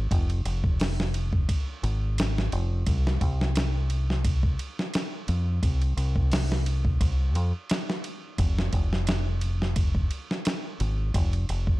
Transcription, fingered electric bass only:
0.11 0.42 F1 loud
0.45 1.45 F1 medium
1.84 2.49 G#1 loud
2.52 2.83 F1 loud
2.87 3.18 C2 loud
3.22 4.56 C2 medium
5.29 5.59 F2 loud
5.63 5.93 C2 loud
5.97 6.97 C2 loud
7.01 7.35 C2 medium
7.35 7.51 F2 medium
8.39 8.69 F1 loud
8.73 10.08 F1 medium
10.80 11.11 G#1 loud
11.15 11.45 F1 loud
11.49 11.79 F1 medium

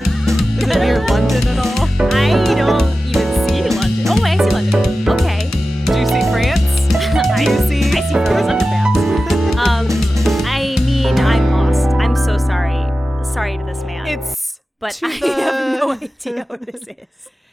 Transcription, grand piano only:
0.74 0.94 F#3 medium
0.74 0.94 B3 medium
0.74 0.94 E4 medium
0.74 0.94 A4 soft
0.74 0.94 C#5 medium
1.08 1.28 A3 medium
1.08 1.28 D4 medium
1.08 1.28 G#4 soft
1.08 1.28 C#5 medium
1.08 1.28 E5 medium
1.99 2.31 C#3 medium
1.99 2.31 G#3 medium
1.99 2.31 F#4 medium
1.99 2.31 B4 medium
1.99 2.31 D5 medium
2.33 2.65 F#3 medium
2.33 2.65 B3 medium
2.33 2.65 E4 medium
2.33 2.65 A4 medium
2.33 2.66 C#5 medium
2.67 2.79 F#3 medium
2.67 2.79 B3 medium
2.67 2.79 E4 medium
2.67 2.79 A4 medium
2.67 2.79 E5 medium
3.15 3.66 F#3 medium
3.15 3.66 B3 soft
3.15 3.66 E4 soft
3.15 3.66 A4 medium
3.15 3.66 C#5 medium
4.39 4.50 G#3 medium
4.39 4.50 C#4 medium
4.39 4.50 F#4 medium
4.39 4.50 B4 medium
4.39 4.50 D5 medium
4.73 4.84 G#3 medium
4.73 4.84 C#4 medium
4.73 4.84 F#4 medium
4.73 4.84 B4 medium
4.73 4.84 D5 medium
5.06 5.18 F#3 medium
5.06 5.18 B3 medium
5.06 5.18 E4 medium
5.06 5.18 A4 medium
5.06 5.18 B4 medium
5.88 6.39 F#3 medium
5.88 6.39 B3 medium
5.88 6.39 E4 medium
5.88 6.39 A4 medium
5.88 6.10 E5 medium
6.11 6.22 F#5 medium
6.27 6.56 E5 medium
6.94 7.13 E5 medium
7.16 7.26 F#5 medium
7.29 7.59 E5 medium
7.46 7.57 G#3 medium
7.46 7.57 C#4 medium
7.46 7.57 F#4 medium
7.46 7.57 B4 medium
7.96 8.15 E5 medium
8.14 8.58 F#3 medium
8.14 8.58 B3 medium
8.14 8.58 E4 medium
8.14 8.58 A4 medium
8.14 8.27 C#5 medium
8.31 8.50 D5 medium
8.50 8.61 F#5 medium
8.65 8.84 A5 medium
8.85 9.28 B5 loud
8.95 9.15 E3 medium
8.95 9.15 A3 medium
8.95 9.15 D4 medium
8.95 9.15 G#4 medium
9.30 9.50 E3 medium
9.30 9.50 A3 medium
9.30 9.51 D4 medium
9.30 9.50 G#4 medium
10.25 10.37 E3 medium
10.25 10.38 A3 medium
10.25 10.38 D4 medium
10.25 10.38 G#4 medium
11.04 14.34 C3 medium
11.11 14.34 G3 medium
11.17 14.34 B3 medium
11.24 14.34 D4 medium
11.30 14.34 E4 medium
11.59 14.34 G4 soft
11.66 14.34 B4 soft
11.74 14.34 D5 soft
11.84 14.34 G5 soft
11.94 14.34 B5 soft
12.04 14.34 D6 soft
12.16 14.34 G6 soft

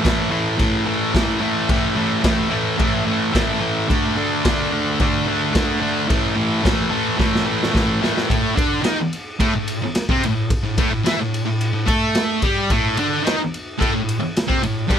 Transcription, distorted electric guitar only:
0.02 0.30 A2 loud
0.02 0.31 E3 loud
0.02 0.31 A3 loud
0.30 0.57 A2 loud
0.30 0.57 E3 loud
0.30 0.59 A3 medium
0.58 0.85 A2 loud
0.58 0.85 E3 medium
0.58 0.86 A3 medium
0.86 1.12 A2 medium
0.86 1.13 E3 medium
0.86 1.14 A3 medium
1.14 1.39 A2 loud
1.14 1.40 E3 medium
1.14 1.41 A3 loud
1.40 1.68 A2 medium
1.40 1.68 E3 medium
1.40 1.70 A3 loud
1.69 1.95 A2 loud
1.69 1.95 E3 loud
1.69 1.97 A3 loud
1.96 2.21 A2 loud
1.96 2.22 E3 loud
1.96 2.24 A3 loud
2.23 2.48 A2 medium
2.23 2.49 E3 medium
2.23 2.50 A3 medium
2.50 2.76 A2 loud
2.50 2.77 E3 loud
2.50 2.78 A3 loud
2.78 3.04 A2 medium
2.78 3.05 E3 loud
2.78 3.06 A3 loud
3.05 3.31 A2 medium
3.05 3.32 E3 loud
3.05 3.33 A3 medium
3.32 3.59 A2 medium
3.32 3.59 E3 loud
3.32 3.61 A3 loud
3.60 3.87 A2 medium
3.60 3.87 E3 loud
3.60 3.89 A3 loud
3.89 4.15 D3 medium
3.89 4.17 A3 loud
3.89 4.16 D4 loud
4.16 4.43 D3 loud
4.16 4.44 A3 loud
4.16 4.44 D4 loud
4.45 4.70 D3 medium
4.45 4.72 A3 medium
4.45 4.72 D4 loud
4.72 4.99 D3 medium
4.72 5.01 A3 loud
4.72 5.00 D4 loud
5.00 5.26 D3 medium
5.00 5.27 A3 loud
5.00 5.27 D4 loud
5.27 5.52 D3 medium
5.27 5.53 A3 loud
5.27 5.54 D4 medium
5.54 5.80 D3 medium
5.54 5.81 A3 medium
5.54 5.81 D4 loud
5.81 6.07 D3 loud
5.81 6.09 A3 medium
5.81 6.08 D4 loud
6.08 6.34 A2 medium
6.08 6.35 E3 loud
6.08 6.36 A3 loud
6.36 6.61 A2 loud
6.36 6.63 E3 medium
6.36 6.64 A3 loud
6.63 6.89 A2 medium
6.63 6.90 E3 loud
6.63 6.91 A3 loud
6.90 7.16 A2 medium
6.90 7.17 E3 medium
6.90 7.18 A3 medium
7.17 7.44 A2 medium
7.17 7.44 E3 loud
7.17 7.45 A3 loud
7.45 7.71 A2 medium
7.45 7.71 E3 loud
7.45 7.73 A3 loud
7.72 8.00 A2 medium
7.72 8.01 E3 loud
7.72 8.02 A3 loud
8.01 8.28 A2 medium
8.01 8.28 E3 medium
8.01 8.29 A3 loud
8.29 8.55 A2 medium
8.29 8.56 A3 medium
8.56 8.82 D3 medium
8.56 8.83 D4 loud
8.82 8.96 D#3 loud
8.82 8.97 D#4 loud
8.98 muted distorted electric guitar stroke medium
9.40 9.53 A2 loud
9.40 9.53 A3 loud
9.55 9.76 A2 medium
9.82 muted distorted electric guitar stroke medium
10.09 10.22 C3 medium
10.09 10.23 C4 loud
10.24 10.45 A2 medium
10.64 10.77 A2 medium
10.78 10.90 A2 medium
10.78 10.91 A3 loud
10.91 11.04 A2 medium
11.05 11.18 E3 medium
11.05 11.19 E4 loud
11.18 11.41 A2 medium
11.45 11.68 A2 medium
11.73 11.87 A2 medium
11.86 12.41 A3 medium
11.86 12.42 A4 loud
12.43 12.70 G3 loud
12.43 12.70 G4 loud
12.70 12.97 A2 loud
12.70 12.97 A3 loud
12.98 13.23 D3 loud
12.98 13.24 D4 loud
13.23 13.37 D#3 medium
13.23 13.38 D#4 loud
13.39 muted distorted electric guitar stroke medium
13.78 13.92 A2 loud
13.78 13.93 A3 loud
13.93 14.16 A2 medium
14.19 muted distorted electric guitar stroke medium
14.47 14.61 C3 medium
14.47 14.62 C4 loud
14.62 14.84 A2 medium
14.88 14.98 G2 loud
14.88 14.98 G3 medium

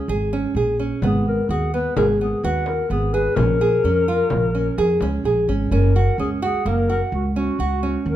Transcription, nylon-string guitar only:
0.09 0.30 G#4 medium
0.33 0.53 C#4 medium
0.56 0.77 G#4 medium
0.79 1.00 C#4 medium
1.03 1.44 B3 medium
1.50 1.71 F#4 medium
1.74 1.94 B3 medium
1.97 2.17 G#4 medium
2.21 2.41 B3 medium
2.44 2.85 F#4 medium
2.91 3.11 B3 medium
3.14 3.34 G#4 medium
3.37 3.58 C#4 medium
3.61 3.81 G#4 medium
3.85 4.05 C#4 medium
4.08 4.49 F4 medium
4.55 4.75 C#4 medium
4.78 4.99 G#4 medium
5.02 5.22 C#4 medium
5.25 5.46 G#4 medium
5.49 5.69 C#4 medium
5.72 5.92 C#4 medium
5.96 6.16 F#4 medium
6.19 6.39 C#4 medium
6.42 6.63 F#4 medium
6.66 6.86 A#3 medium
6.90 7.30 F#4 medium
7.36 7.56 C#4 medium
7.60 7.80 F#4 medium
7.83 8.15 C#4 medium

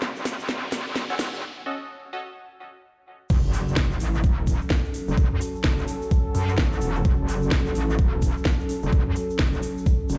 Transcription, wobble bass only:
0.00 0.14 F#1 loud
0.16 0.47 F#1 medium
0.49 0.84 F#1 loud
0.87 0.94 F#1 loud
0.96 1.31 F#1 medium
1.33 1.43 F#1 loud
3.30 3.42 F#1 medium
3.44 3.75 F#1 loud
3.77 3.99 F#1 medium
4.00 4.22 A1 loud
4.24 4.59 E1 loud
5.08 5.30 F#1 loud
5.32 5.39 F#2 loud
5.64 5.86 F#1 loud
6.35 6.57 F#2 loud
6.58 6.80 A1 loud
6.82 7.04 E1 loud
7.05 7.17 F#1 loud
7.19 7.50 F#1 loud
7.52 7.74 F#1 medium
7.75 7.97 A1 loud
7.99 8.34 E1 loud
8.83 9.05 F#1 loud
9.07 9.15 F#2 medium
9.39 9.61 F#1 loud
10.10 10.18 F#1 medium

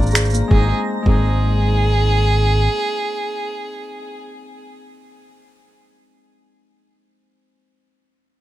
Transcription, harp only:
0.00 0.57 F3 medium
0.00 0.47 G#3 medium
0.00 0.32 A#3 medium
0.00 0.60 D4 medium
0.00 0.15 C5 medium
0.00 0.35 D5 medium
0.15 0.59 C5 medium
0.33 3.54 A#3 medium
0.48 1.02 G#3 medium
0.48 1.05 C4 medium
0.54 1.08 D#4 medium
0.54 1.11 G#4 medium
0.59 1.13 C5 medium
1.02 6.88 G#3 medium
1.02 6.16 C4 medium
1.09 5.68 D#4 medium
1.09 4.98 G#4 medium
1.14 4.96 C5 medium

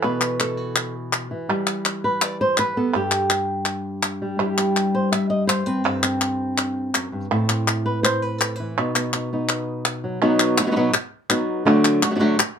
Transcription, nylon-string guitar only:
0.00 1.31 B2 medium
0.00 1.31 E3 medium
0.00 0.60 E4 soft
0.00 0.39 A4 medium
0.04 0.57 B4 medium
0.41 0.95 A4 medium
0.57 1.49 F#4 medium
1.31 2.77 E3 medium
1.49 4.22 G3 medium
2.04 2.22 B4 medium
2.22 2.40 D5 medium
2.41 2.59 C5 loud
2.59 2.95 B4 medium
2.77 2.93 B3 medium
2.77 3.31 A4 medium
2.95 5.85 G2 medium
2.95 4.40 G4 medium
4.22 4.40 G3 medium
4.40 5.83 G3 medium
4.40 4.58 E4 soft
4.40 5.66 G4 soft
4.58 6.03 E4 soft
4.95 5.12 C5 medium
5.12 5.29 E5 medium
5.30 5.47 D#5 medium
5.47 5.84 C5 medium
5.66 6.04 C4 medium
5.66 6.21 B4 medium
5.84 6.93 G2 medium
5.84 7.30 A4 medium
6.04 7.29 C4 soft
6.94 7.12 F#2 medium
7.12 7.31 G2 medium
7.31 8.74 A2 medium
7.31 7.49 C4 soft
7.31 8.75 E4 soft
7.31 7.85 A4 soft
7.50 8.75 C4 soft
7.86 8.03 B4 medium
8.03 8.22 C5 medium
8.22 8.38 B4 loud
8.38 8.56 A4 medium
8.56 10.21 B4 medium
8.60 8.77 E3 soft
8.78 10.20 B2 medium
8.78 8.96 B3 soft
8.78 9.14 D#4 soft
8.97 9.32 B3 soft
9.15 9.32 D#4 soft
9.33 10.21 B3 soft
9.33 10.21 D#4 soft
10.04 10.20 F#3 medium
10.22 10.57 B2 medium
10.22 10.58 F#3 medium
10.22 10.58 B3 medium
10.22 10.58 D#4 medium
10.22 10.57 F#4 medium
10.58 10.62 B3 soft
10.58 10.63 D#4 soft
10.58 10.62 F#4 soft
10.62 10.66 F#3 soft
10.62 10.67 D#4 soft
10.62 10.67 F#4 medium
10.67 10.70 F#3 medium
10.67 10.71 B3 medium
10.67 10.71 D#4 medium
10.67 10.71 F#4 medium
10.71 10.75 F#3 medium
10.71 10.75 B3 medium
10.71 10.76 D#4 medium
10.71 10.76 F#4 medium
10.76 10.92 B2 medium
10.76 10.92 F#3 medium
10.76 10.92 B3 medium
10.76 10.93 D#4 medium
10.76 10.93 F#4 medium
10.93 muted nylon-string guitar stroke medium
11.29 11.65 F#3 medium
11.29 11.66 B3 medium
11.29 11.66 D#4 medium
11.29 11.65 F#4 medium
11.65 12.02 D3 medium
11.65 12.02 F#3 medium
11.65 12.02 A3 medium
11.65 12.02 D4 medium
11.65 12.01 F#4 medium
12.03 12.10 A3 soft
12.03 12.10 D4 soft
12.03 12.11 F#4 medium
12.11 12.14 F#3 soft
12.11 12.15 A3 soft
12.11 12.15 D4 soft
12.11 12.15 F#4 soft
12.15 12.38 D3 medium
12.15 12.19 F#3 medium
12.15 12.19 A3 medium
12.15 12.19 D4 medium
12.15 12.20 F#4 medium
12.20 12.38 F#3 medium
12.20 12.38 A3 medium
12.20 12.39 D4 medium
12.20 12.39 F#4 medium
12.39 muted nylon-string guitar stroke medium

